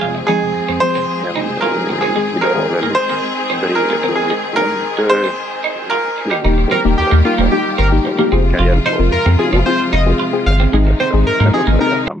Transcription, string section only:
0.00 2.14 F3 medium
0.00 6.40 G#3 medium
0.00 6.41 C4 medium
0.00 6.40 G#4 medium
2.16 6.40 D#3 medium
6.45 8.30 D#3 medium
6.45 8.30 G3 medium
6.45 8.30 A#3 medium
6.45 8.30 G4 medium
8.32 12.08 C3 medium
8.32 10.71 F3 medium
8.32 12.08 G#3 medium
8.32 10.71 F4 medium
10.73 12.08 D#3 medium
10.73 12.08 D#4 medium

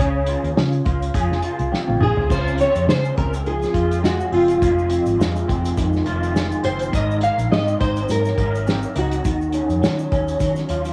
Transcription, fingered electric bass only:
0.00 0.35 C#2 loud
0.43 0.54 D#2 medium
0.57 0.80 C#3 medium
0.86 1.09 C#2 medium
1.14 1.27 F2 medium
1.30 1.41 F1 medium
1.59 1.70 C2 medium
1.88 1.98 A#1 medium
2.01 2.14 A#1 medium
2.17 2.28 C2 medium
2.30 2.66 C#2 loud
2.75 2.86 F2 medium
2.87 3.11 C#3 medium
3.18 3.64 C#2 medium
3.74 4.21 F2 medium
4.32 4.55 F#1 medium
4.62 4.98 F1 loud
5.06 5.17 G#1 medium
5.19 5.42 F2 medium
5.49 5.72 F1 medium
5.77 6.00 F2 loud
6.05 6.52 F1 medium
6.64 6.87 F#1 medium
6.93 7.29 G#1 loud
7.38 7.48 A#1 medium
7.52 7.75 G#2 medium
7.81 8.04 G#1 medium
8.09 8.32 G#2 loud
8.38 8.84 G#1 medium
8.96 9.19 C#2 medium
9.25 9.61 D#2 loud
9.69 9.80 F2 medium
9.82 10.05 D#3 medium
10.12 10.35 D#2 medium
10.40 10.63 D#3 medium
10.69 10.92 D#2 medium

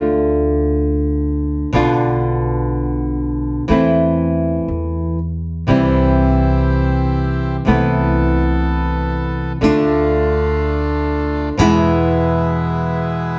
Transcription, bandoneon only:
5.68 7.57 C4 medium
5.68 7.57 E4 soft
5.68 7.57 G4 medium
7.66 9.53 B3 soft
7.66 9.53 A4 medium
9.62 11.49 A3 medium
9.62 11.49 D4 medium
9.62 11.49 F4 medium
11.59 13.38 G#3 medium
11.59 13.38 B3 medium
11.59 13.38 E4 medium

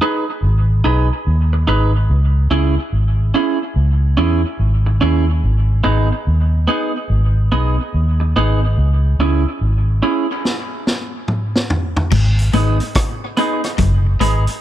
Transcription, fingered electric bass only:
0.43 0.82 G#1 loud
0.85 1.09 B1 medium
1.27 1.66 D#2 medium
1.68 2.07 G#1 medium
2.10 2.49 C#2 medium
2.51 2.76 C#2 loud
2.93 3.32 G#1 medium
3.76 4.15 C#2 loud
4.18 4.43 E2 medium
4.59 4.99 G#1 medium
5.02 5.41 D#2 medium
5.44 5.83 G#1 loud
5.85 6.10 G#1 medium
6.27 6.66 D#2 medium
7.10 7.49 G#1 medium
7.52 7.77 B1 medium
7.94 8.33 D#2 medium
8.36 8.75 G#1 medium
8.78 9.17 C#2 loud
9.19 9.44 C#2 medium
9.61 10.00 G#1 medium
12.12 12.51 G#1 loud
12.54 12.79 G#1 loud
13.79 14.18 F#1 medium
14.20 14.46 G#1 medium

